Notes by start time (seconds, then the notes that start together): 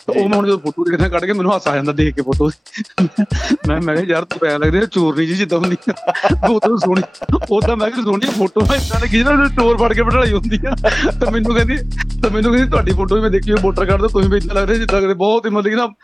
0.00 shaker
0.18 shaker
0.33 cross-stick, shaker
0.51 shaker
0.66 shaker
0.86 shaker
1.00 kick, shaker
1.18 shaker
1.34 shaker
1.52 shaker
1.66 cross-stick, shaker
1.85 shaker
1.99 kick
2.18 shaker
2.33 kick, shaker
2.51 shaker
2.66 shaker
2.84 shaker
2.98 cross-stick, shaker
3.16 shaker
3.30 kick, shaker
3.50 shaker
3.64 kick, shaker
3.82 shaker
3.96 shaker
4.16 shaker
4.31 cross-stick, shaker
4.50 shaker
4.64 kick
4.83 shaker
4.98 shaker
5.17 shaker
5.31 shaker
5.49 shaker
5.64 cross-stick, shaker
5.82 shaker
5.96 shaker
6.15 shaker
6.29 kick, shaker
6.47 shaker
6.62 shaker
6.81 shaker
6.96 cross-stick, shaker
7.14 shaker
7.29 kick
7.47 shaker
7.61 kick, shaker
7.79 shaker
7.94 shaker
8.13 shaker
8.28 snare, shaker
8.46 shaker
8.60 mid tom, shaker
8.78 floor tom, shaker
8.93 D1, kick, crash, shaker
9.11 shaker
9.26 shaker
9.45 shaker
9.59 cross-stick, shaker
9.78 shaker
9.93 F#1, shaker
10.11 kick, shaker
10.25 D1, kick, shaker
10.44 shaker
10.77 shaker
10.92 cross-stick, shaker
11.10 shaker
11.25 shaker
11.44 shaker
11.58 D1, kick, shaker
11.77 shaker
11.91 shaker
12.10 shaker
12.23 cross-stick, shaker
12.42 shaker
12.57 F#1, shaker
12.75 kick, shaker
12.90 D1, kick, shaker
13.08 shaker
13.42 shaker
13.57 cross-stick, shaker
13.76 shaker
13.90 E1, kick, shaker
14.08 shaker
14.22 D#1, kick, shaker
14.41 shaker
14.56 shaker
14.74 shaker
14.88 cross-stick, shaker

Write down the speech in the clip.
ਤਾਂ ਉਹ ਮੈਂ ਹੁਣ ਜਦੋਂ ਫੋਟੋ ਦੇਖਦਾ ਕੱਢ ਕੇ ਮੈਨੂੰ ਹਾਸਾ ਆ ਜਾਂਦਾ ਦੇਖ ਕੇ ਫੋਟੋ ਮੈਂ ਮੈਂ ਕਿਹਾ ਯਾਰ ਤੂੰ ਪੈ ਲੱਗਦੇ ਚੋਰਨੀ ਜੀ ਜਿੱਦਾਂ ਹੁੰਦੀ ਆ। ਉਹ ਤਾਂ ਸੋਹਣੀ ਉਦਾਂ ਮੈਂ ਕਿਹਾ ਸੋਹਣੀ ਫੋਟੋ ਇਦਾਂ ਲੱਗੀ ਜਿਹਨਾਂ ਚੋਰ ਫੜ ਕੇ ਬਿਠਾਈ ਹੁੰਦੀ ਆ। ਤਾਂ ਮੈਨੂੰ ਕਹਿੰਦੀ ਤਾਂ ਮੈਨੂੰ ਕਹਿੰਦੀ ਤੁਹਾਡੀ ਫੋਟੋ ਵੀ ਮੈਂ ਦੇਖੀ ਵੋਟਰ ਕਾਰਡ ਤੇ ਤੁਸੀਂ ਵੀ ਇਦਾਂ ਲੱਗਦੇ ਜਿੱਦਾਂ ਕਿਤੇ ਬਹੁਤ ਹੀ ਮਤਲਬ ਕਿ ਨਾ